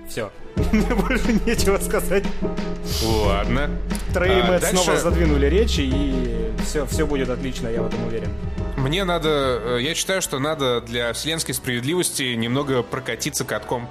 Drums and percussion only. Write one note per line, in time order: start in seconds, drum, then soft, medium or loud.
0.57 kick loud
0.57 ride medium
0.77 snare soft
0.91 ride medium
1.24 snare loud
1.24 ride medium
1.57 kick medium
1.57 ride medium
1.76 ride soft
1.90 ride medium
2.09 ride soft
2.24 snare medium
2.24 ride medium
2.57 snare medium
2.57 ride medium
2.76 ride soft
2.90 kick medium
2.90 ride medium
3.09 kick medium
3.24 kick loud
3.24 ride medium
3.44 snare soft
3.57 ride medium
3.90 snare loud
3.90 ride medium
4.09 kick medium
4.24 kick medium
4.24 ride medium
4.44 snare soft
4.58 ride medium
4.91 ride medium
5.11 snare soft
5.25 snare loud
5.25 ride medium
5.58 ride medium
5.77 kick medium
5.91 kick loud
5.91 ride medium
6.11 snare soft
6.25 ride medium
6.58 snare loud
6.58 ride medium
6.91 kick loud
6.91 ride medium
7.10 ride soft
7.25 ride medium
7.43 ride soft
7.58 ride medium
7.91 snare loud
7.91 ride medium
8.10 ride soft
8.25 kick medium
8.25 ride medium
8.43 kick medium
8.58 kick loud
8.58 ride medium
8.78 snare medium
8.92 ride medium
9.25 snare loud
9.25 ride medium
9.43 kick medium
9.91 ride medium
10.25 ride medium
10.44 snare soft
10.58 snare loud
10.58 ride medium
10.92 ride medium
11.10 kick loud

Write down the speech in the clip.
Все. Мне больше нечего сказать. Ладно. Трей а, дальше... снова задвинули речи, и все, все будет отлично, я в этом уверен. Мне надо... Э, я считаю, что надо для вселенской справедливости немного прокатиться катком